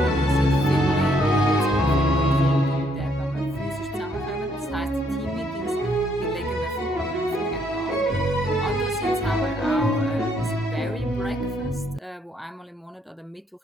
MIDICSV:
0, 0, Header, 1, 7, 480
1, 0, Start_track
1, 0, Key_signature, 4, "minor"
1, 0, Tempo, 375235
1, 812, Time_signature, 6, 3, 24, 8
1, 1780, Tempo, 391389
1, 5140, Tempo, 378310
1, 9466, Key_signature, 4, "major"
1, 12340, Tempo, 403226
1, 14935, End_track
2, 0, Start_track
2, 0, Title_t, "Violin section"
2, 0, Program_c, 0, 48
2, 89, Note_on_c, 0, 69, 67
2, 96, Note_off_c, 0, 69, 0
2, 96, Note_on_c, 0, 69, 71
2, 784, Note_off_c, 0, 69, 0
2, 799, Note_on_c, 0, 69, 68
2, 802, Note_on_c, 0, 66, 71
2, 1514, Note_off_c, 0, 69, 0
2, 1515, Note_off_c, 0, 66, 0
2, 1533, Note_on_c, 0, 68, 77
2, 1537, Note_on_c, 0, 66, 79
2, 2247, Note_off_c, 0, 66, 0
2, 2249, Note_off_c, 0, 68, 0
2, 2264, Note_on_c, 0, 68, 64
2, 2266, Note_on_c, 0, 64, 67
2, 3456, Note_off_c, 0, 68, 0
2, 3457, Note_off_c, 0, 64, 0
2, 3718, Note_on_c, 0, 73, 47
2, 4161, Note_off_c, 0, 73, 0
2, 4194, Note_on_c, 0, 75, 42
2, 4289, Note_off_c, 0, 75, 0
2, 4420, Note_on_c, 0, 76, 47
2, 4889, Note_off_c, 0, 76, 0
2, 4901, Note_on_c, 0, 78, 44
2, 5138, Note_off_c, 0, 78, 0
2, 5145, Note_on_c, 0, 80, 46
2, 5614, Note_off_c, 0, 80, 0
2, 5622, Note_on_c, 0, 75, 44
2, 5856, Note_on_c, 0, 73, 50
2, 5857, Note_off_c, 0, 75, 0
2, 6581, Note_off_c, 0, 73, 0
2, 6583, Note_on_c, 0, 76, 48
2, 7064, Note_on_c, 0, 78, 50
2, 7066, Note_off_c, 0, 76, 0
2, 7303, Note_off_c, 0, 78, 0
2, 7319, Note_on_c, 0, 80, 56
2, 7788, Note_on_c, 0, 81, 51
2, 7802, Note_off_c, 0, 80, 0
2, 8033, Note_off_c, 0, 81, 0
2, 8038, Note_on_c, 0, 83, 59
2, 8501, Note_on_c, 0, 78, 52
2, 8513, Note_off_c, 0, 83, 0
2, 8599, Note_off_c, 0, 78, 0
2, 8738, Note_on_c, 0, 76, 69
2, 8979, Note_off_c, 0, 76, 0
2, 8980, Note_on_c, 0, 78, 58
2, 9215, Note_on_c, 0, 80, 61
2, 9219, Note_off_c, 0, 78, 0
2, 9459, Note_off_c, 0, 80, 0
2, 9464, Note_on_c, 0, 76, 68
2, 9938, Note_off_c, 0, 76, 0
2, 9939, Note_on_c, 0, 85, 68
2, 10034, Note_off_c, 0, 85, 0
2, 10170, Note_on_c, 0, 83, 71
2, 10640, Note_off_c, 0, 83, 0
2, 10640, Note_on_c, 0, 81, 67
2, 10884, Note_on_c, 0, 80, 75
2, 10885, Note_off_c, 0, 81, 0
2, 11361, Note_on_c, 0, 78, 65
2, 11366, Note_off_c, 0, 80, 0
2, 11603, Note_off_c, 0, 78, 0
2, 11612, Note_on_c, 0, 76, 77
2, 11847, Note_on_c, 0, 73, 67
2, 11851, Note_off_c, 0, 76, 0
2, 12094, Note_off_c, 0, 73, 0
2, 12094, Note_on_c, 0, 75, 67
2, 12332, Note_on_c, 0, 73, 65
2, 12339, Note_off_c, 0, 75, 0
2, 12790, Note_off_c, 0, 73, 0
2, 12803, Note_on_c, 0, 78, 58
2, 13030, Note_on_c, 0, 76, 54
2, 13033, Note_off_c, 0, 78, 0
2, 13502, Note_off_c, 0, 76, 0
2, 13513, Note_on_c, 0, 72, 47
2, 13609, Note_off_c, 0, 72, 0
2, 13757, Note_on_c, 0, 71, 50
2, 14479, Note_off_c, 0, 71, 0
2, 14935, End_track
3, 0, Start_track
3, 0, Title_t, "Oboe"
3, 0, Program_c, 1, 68
3, 99, Note_on_c, 1, 69, 85
3, 561, Note_off_c, 1, 69, 0
3, 811, Note_on_c, 1, 69, 99
3, 1290, Note_on_c, 1, 76, 114
3, 1309, Note_off_c, 1, 69, 0
3, 1537, Note_on_c, 1, 75, 93
3, 1557, Note_off_c, 1, 76, 0
3, 2022, Note_on_c, 1, 72, 96
3, 2040, Note_off_c, 1, 75, 0
3, 2265, Note_on_c, 1, 73, 92
3, 2283, Note_off_c, 1, 72, 0
3, 3480, Note_off_c, 1, 73, 0
3, 14935, End_track
4, 0, Start_track
4, 0, Title_t, "Violin section"
4, 0, Program_c, 2, 48
4, 0, Note_on_c, 2, 81, 89
4, 1534, Note_off_c, 2, 81, 0
4, 1537, Note_on_c, 2, 80, 91
4, 2247, Note_off_c, 2, 80, 0
4, 2268, Note_on_c, 2, 76, 74
4, 3360, Note_off_c, 2, 76, 0
4, 4196, Note_on_c, 2, 76, 44
4, 4372, Note_off_c, 2, 76, 0
4, 4904, Note_on_c, 2, 76, 42
4, 5079, Note_off_c, 2, 76, 0
4, 5621, Note_on_c, 2, 75, 43
4, 5800, Note_off_c, 2, 75, 0
4, 6333, Note_on_c, 2, 73, 46
4, 6516, Note_off_c, 2, 73, 0
4, 7056, Note_on_c, 2, 71, 47
4, 7241, Note_off_c, 2, 71, 0
4, 7799, Note_on_c, 2, 71, 48
4, 7977, Note_off_c, 2, 71, 0
4, 8511, Note_on_c, 2, 71, 52
4, 8690, Note_off_c, 2, 71, 0
4, 9237, Note_on_c, 2, 71, 55
4, 9410, Note_off_c, 2, 71, 0
4, 9948, Note_on_c, 2, 71, 57
4, 10120, Note_off_c, 2, 71, 0
4, 10652, Note_on_c, 2, 71, 61
4, 10830, Note_off_c, 2, 71, 0
4, 11376, Note_on_c, 2, 71, 65
4, 11554, Note_off_c, 2, 71, 0
4, 12094, Note_on_c, 2, 71, 63
4, 12276, Note_off_c, 2, 71, 0
4, 12800, Note_on_c, 2, 73, 59
4, 12975, Note_off_c, 2, 73, 0
4, 13516, Note_on_c, 2, 72, 52
4, 13698, Note_off_c, 2, 72, 0
4, 14252, Note_on_c, 2, 71, 47
4, 14433, Note_off_c, 2, 71, 0
4, 14935, End_track
5, 0, Start_track
5, 0, Title_t, "Cello section"
5, 0, Program_c, 3, 48
5, 102, Note_on_c, 3, 37, 74
5, 809, Note_on_c, 3, 42, 78
5, 814, Note_off_c, 3, 37, 0
5, 1519, Note_off_c, 3, 42, 0
5, 1534, Note_on_c, 3, 44, 74
5, 2254, Note_on_c, 3, 49, 71
5, 2260, Note_off_c, 3, 44, 0
5, 3475, Note_off_c, 3, 49, 0
5, 3719, Note_on_c, 3, 61, 47
5, 4162, Note_off_c, 3, 61, 0
5, 4190, Note_on_c, 3, 63, 54
5, 4285, Note_off_c, 3, 63, 0
5, 4428, Note_on_c, 3, 64, 51
5, 4893, Note_off_c, 3, 64, 0
5, 4900, Note_on_c, 3, 66, 52
5, 4995, Note_off_c, 3, 66, 0
5, 5134, Note_on_c, 3, 68, 53
5, 5171, Note_off_c, 3, 68, 0
5, 5226, Note_on_c, 3, 66, 48
5, 5315, Note_off_c, 3, 66, 0
5, 5315, Note_on_c, 3, 68, 52
5, 5617, Note_on_c, 3, 63, 57
5, 5620, Note_off_c, 3, 68, 0
5, 5854, Note_off_c, 3, 63, 0
5, 5858, Note_on_c, 3, 61, 53
5, 6568, Note_off_c, 3, 61, 0
5, 6582, Note_on_c, 3, 64, 61
5, 7056, Note_off_c, 3, 64, 0
5, 7067, Note_on_c, 3, 66, 62
5, 7309, Note_off_c, 3, 66, 0
5, 7311, Note_on_c, 3, 68, 66
5, 7797, Note_off_c, 3, 68, 0
5, 7797, Note_on_c, 3, 69, 64
5, 8037, Note_off_c, 3, 69, 0
5, 8044, Note_on_c, 3, 71, 69
5, 8507, Note_off_c, 3, 71, 0
5, 8516, Note_on_c, 3, 66, 74
5, 8748, Note_off_c, 3, 66, 0
5, 8752, Note_on_c, 3, 64, 74
5, 8991, Note_off_c, 3, 64, 0
5, 8995, Note_on_c, 3, 66, 74
5, 9229, Note_on_c, 3, 68, 73
5, 9231, Note_off_c, 3, 66, 0
5, 9466, Note_off_c, 3, 68, 0
5, 9470, Note_on_c, 3, 64, 80
5, 9932, Note_off_c, 3, 64, 0
5, 9944, Note_on_c, 3, 73, 88
5, 10178, Note_off_c, 3, 73, 0
5, 10182, Note_on_c, 3, 71, 72
5, 10656, Note_off_c, 3, 71, 0
5, 10657, Note_on_c, 3, 69, 85
5, 10889, Note_off_c, 3, 69, 0
5, 10895, Note_on_c, 3, 68, 90
5, 11366, Note_on_c, 3, 66, 85
5, 11372, Note_off_c, 3, 68, 0
5, 11464, Note_off_c, 3, 66, 0
5, 11611, Note_on_c, 3, 64, 85
5, 11850, Note_off_c, 3, 64, 0
5, 11853, Note_on_c, 3, 61, 80
5, 11951, Note_off_c, 3, 61, 0
5, 12100, Note_on_c, 3, 63, 80
5, 12337, Note_off_c, 3, 63, 0
5, 12337, Note_on_c, 3, 61, 77
5, 12799, Note_on_c, 3, 66, 79
5, 12802, Note_off_c, 3, 61, 0
5, 12893, Note_off_c, 3, 66, 0
5, 13033, Note_on_c, 3, 64, 61
5, 13504, Note_off_c, 3, 64, 0
5, 13512, Note_on_c, 3, 60, 62
5, 13749, Note_on_c, 3, 59, 57
5, 13758, Note_off_c, 3, 60, 0
5, 14475, Note_off_c, 3, 59, 0
5, 14935, End_track
6, 0, Start_track
6, 0, Title_t, "Viola section"
6, 0, Program_c, 4, 48
6, 96, Note_on_c, 4, 52, 73
6, 102, Note_on_c, 4, 61, 74
6, 324, Note_off_c, 4, 52, 0
6, 339, Note_on_c, 4, 52, 71
6, 570, Note_off_c, 4, 52, 0
6, 573, Note_on_c, 4, 54, 74
6, 806, Note_on_c, 4, 63, 82
6, 813, Note_off_c, 4, 61, 0
6, 1535, Note_off_c, 4, 54, 0
6, 1537, Note_on_c, 4, 51, 76
6, 2229, Note_off_c, 4, 63, 0
6, 2256, Note_on_c, 4, 61, 71
6, 2257, Note_on_c, 4, 52, 68
6, 2261, Note_off_c, 4, 51, 0
6, 3452, Note_off_c, 4, 52, 0
6, 3476, Note_off_c, 4, 61, 0
6, 4197, Note_on_c, 4, 56, 37
6, 4198, Note_on_c, 4, 64, 40
6, 4372, Note_off_c, 4, 56, 0
6, 4373, Note_off_c, 4, 64, 0
6, 4904, Note_on_c, 4, 56, 41
6, 4905, Note_on_c, 4, 64, 40
6, 5079, Note_off_c, 4, 56, 0
6, 5080, Note_off_c, 4, 64, 0
6, 5616, Note_on_c, 4, 56, 38
6, 5622, Note_on_c, 4, 66, 43
6, 5797, Note_off_c, 4, 56, 0
6, 5800, Note_off_c, 4, 66, 0
6, 6333, Note_on_c, 4, 64, 42
6, 6334, Note_on_c, 4, 56, 43
6, 6517, Note_off_c, 4, 56, 0
6, 6517, Note_off_c, 4, 64, 0
6, 7069, Note_on_c, 4, 64, 44
6, 7071, Note_on_c, 4, 56, 44
6, 7248, Note_off_c, 4, 64, 0
6, 7249, Note_off_c, 4, 56, 0
6, 7796, Note_on_c, 4, 56, 48
6, 7796, Note_on_c, 4, 64, 49
6, 7975, Note_off_c, 4, 56, 0
6, 7975, Note_off_c, 4, 64, 0
6, 8514, Note_on_c, 4, 66, 48
6, 8516, Note_on_c, 4, 57, 48
6, 8691, Note_off_c, 4, 66, 0
6, 8692, Note_off_c, 4, 57, 0
6, 9235, Note_on_c, 4, 64, 57
6, 9236, Note_on_c, 4, 56, 54
6, 9409, Note_off_c, 4, 56, 0
6, 9409, Note_off_c, 4, 64, 0
6, 9944, Note_on_c, 4, 56, 56
6, 9944, Note_on_c, 4, 64, 57
6, 10117, Note_off_c, 4, 56, 0
6, 10117, Note_off_c, 4, 64, 0
6, 10651, Note_on_c, 4, 63, 59
6, 10654, Note_on_c, 4, 57, 61
6, 10830, Note_off_c, 4, 63, 0
6, 10831, Note_off_c, 4, 57, 0
6, 11368, Note_on_c, 4, 64, 64
6, 11371, Note_on_c, 4, 59, 59
6, 11549, Note_off_c, 4, 64, 0
6, 11551, Note_off_c, 4, 59, 0
6, 12097, Note_on_c, 4, 64, 64
6, 12098, Note_on_c, 4, 59, 64
6, 12278, Note_off_c, 4, 59, 0
6, 12278, Note_off_c, 4, 64, 0
6, 12794, Note_on_c, 4, 57, 59
6, 12794, Note_on_c, 4, 64, 56
6, 12972, Note_off_c, 4, 57, 0
6, 12972, Note_off_c, 4, 64, 0
6, 13508, Note_on_c, 4, 57, 47
6, 13514, Note_on_c, 4, 64, 52
6, 13693, Note_off_c, 4, 57, 0
6, 13696, Note_off_c, 4, 64, 0
6, 14246, Note_on_c, 4, 54, 44
6, 14247, Note_on_c, 4, 63, 45
6, 14430, Note_off_c, 4, 54, 0
6, 14431, Note_off_c, 4, 63, 0
6, 14935, End_track
7, 0, Start_track
7, 0, Title_t, "Double bass section"
7, 0, Program_c, 5, 48
7, 97, Note_on_c, 5, 37, 73
7, 811, Note_off_c, 5, 37, 0
7, 814, Note_on_c, 5, 30, 83
7, 1521, Note_off_c, 5, 30, 0
7, 1527, Note_on_c, 5, 32, 84
7, 2257, Note_off_c, 5, 32, 0
7, 2257, Note_on_c, 5, 37, 73
7, 3476, Note_off_c, 5, 37, 0
7, 3715, Note_on_c, 5, 37, 47
7, 4280, Note_off_c, 5, 37, 0
7, 4429, Note_on_c, 5, 32, 49
7, 4990, Note_off_c, 5, 32, 0
7, 5139, Note_on_c, 5, 36, 47
7, 5710, Note_off_c, 5, 36, 0
7, 5857, Note_on_c, 5, 37, 46
7, 6430, Note_off_c, 5, 37, 0
7, 6574, Note_on_c, 5, 40, 51
7, 7152, Note_off_c, 5, 40, 0
7, 7299, Note_on_c, 5, 35, 57
7, 7880, Note_off_c, 5, 35, 0
7, 8034, Note_on_c, 5, 39, 58
7, 8600, Note_off_c, 5, 39, 0
7, 8747, Note_on_c, 5, 40, 59
7, 9315, Note_off_c, 5, 40, 0
7, 9461, Note_on_c, 5, 32, 65
7, 10024, Note_off_c, 5, 32, 0
7, 10173, Note_on_c, 5, 30, 71
7, 10740, Note_off_c, 5, 30, 0
7, 10888, Note_on_c, 5, 32, 71
7, 11459, Note_off_c, 5, 32, 0
7, 11612, Note_on_c, 5, 32, 75
7, 12187, Note_off_c, 5, 32, 0
7, 12341, Note_on_c, 5, 33, 73
7, 12891, Note_off_c, 5, 33, 0
7, 13035, Note_on_c, 5, 33, 67
7, 13606, Note_off_c, 5, 33, 0
7, 13759, Note_on_c, 5, 35, 55
7, 14341, Note_off_c, 5, 35, 0
7, 14496, Note_on_c, 5, 30, 51
7, 14935, Note_off_c, 5, 30, 0
7, 14935, End_track
0, 0, End_of_file